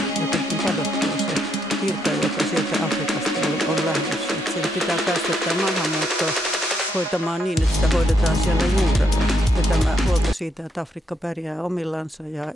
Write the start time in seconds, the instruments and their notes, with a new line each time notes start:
Already playing: string section C#4 G#4 D#5, riser
0.16 synth arpeggio sound G#3, closed hi-hat, ride
0.33 synth arpeggio sound G#3, snare, closed hi-hat, ride
0.50 synth arpeggio sound G#3, closed hi-hat, ride
0.59 snare
0.67 synth arpeggio sound G#3, snare, closed hi-hat, ride
0.85 synth arpeggio sound G#3, closed hi-hat, ride
0.93 snare
1.02 synth arpeggio sound G#3, snare, closed hi-hat, ride
1.11 snare
1.19 synth arpeggio sound G#3, closed hi-hat, ride
1.28 snare
1.36 synth arpeggio sound G#3, snare, closed hi-hat, ride
1.45 snare
1.54 synth arpeggio sound G#3, closed hi-hat, ride
1.62 ride
1.71 synth arpeggio sound G#3, snare, closed hi-hat, ride
1.88 synth arpeggio sound G#3, closed hi-hat, ride
2.05 synth arpeggio sound G#3, string section B3 F#4 C#5, snare, closed hi-hat, ride
2.14 snare
2.23 synth arpeggio sound G#3, snare, closed hi-hat, ride
2.31 snare
2.40 synth arpeggio sound G#3, snare, closed hi-hat, ride
2.57 synth arpeggio sound G#3, snare, closed hi-hat, ride
2.66 snare
2.74 synth arpeggio sound G#3, snare, closed hi-hat, ride
2.92 synth arpeggio sound G#3, snare, closed hi-hat, ride
3.09 synth arpeggio sound G#3, snare, closed hi-hat, ride
3.26 synth arpeggio sound G#3, snare, closed hi-hat, ride
3.35 snare
3.43 synth arpeggio sound G#3, snare, closed hi-hat, ride
3.61 synth arpeggio sound G#3, snare, closed hi-hat, ride
3.69 snare
3.78 synth arpeggio sound G#3, snare, closed hi-hat, ride
3.86 snare
3.95 synth arpeggio sound G#3, snare, closed hi-hat, ride
4.04 snare
4.12 synth arpeggio sound G#3, snare, closed hi-hat, ride
4.21 snare
4.29 synth arpeggio sound G#3, snare, closed hi-hat, ride
4.38 ride
4.47 synth arpeggio sound G#3, snare, closed hi-hat, ride
4.64 synth arpeggio sound G#3, snare, closed hi-hat, ride
4.73 snare
4.81 synth arpeggio sound G#3, string section A3 E4 B4, snare, closed hi-hat, ride
4.90 snare
4.98 synth arpeggio sound G#3, snare, closed hi-hat, ride
5.07 snare
5.16 synth arpeggio sound G#3, snare, closed hi-hat, ride
5.24 snare
5.33 synth arpeggio sound G#3, snare, closed hi-hat, ride
5.42 snare
5.50 synth arpeggio sound G#3, snare, closed hi-hat, ride
5.59 snare
5.67 synth arpeggio sound G#3, snare, closed hi-hat, ride
5.76 snare
5.85 synth arpeggio sound G#3, snare, closed hi-hat, ride
5.93 snare
6.02 synth arpeggio sound G#3, snare, closed hi-hat, ride
6.11 snare
6.19 synth arpeggio sound G#3, snare, closed hi-hat, ride
6.28 snare
6.36 synth arpeggio sound G#3, snare, closed hi-hat, ride
6.45 snare
6.54 synth arpeggio sound G#3, snare, closed hi-hat, ride
6.62 snare
6.71 synth arpeggio sound G#3, snare, closed hi-hat, ride
6.80 snare
6.88 synth arpeggio sound G#3
7.05 synth arpeggio sound G#3
7.23 synth arpeggio sound G#3
7.40 synth arpeggio sound G#3
7.57 detuned saw bass G#1, string section G#3 D#4 G#4, kick, closed hi-hat, crash, ride, impact
7.66 snare
7.74 closed hi-hat, ride, cabasa
7.83 snare
7.92 snare, closed hi-hat, ride
8.00 cabasa
8.09 kick, closed hi-hat, ride, cabasa
8.18 snare
8.26 closed hi-hat, ride
8.35 cabasa
8.43 closed hi-hat, ride, cabasa
8.61 snare, closed hi-hat, ride
8.69 cabasa
8.78 snare, closed hi-hat, ride, cabasa
8.87 snare
8.95 detuned saw bass G#1, kick, snare, closed hi-hat, ride
9.12 closed hi-hat, ride, cabasa
9.21 snare
9.30 snare, closed hi-hat, ride
9.38 snare, cabasa
9.47 kick, closed hi-hat, ride, cabasa
9.55 snare
9.64 closed hi-hat, ride
9.73 snare, cabasa
9.81 kick, snare, closed hi-hat, ride, cabasa
9.99 snare, closed hi-hat, ride
10.07 kick, snare, cabasa
10.16 closed hi-hat, ride, cabasa
10.24 snare, ride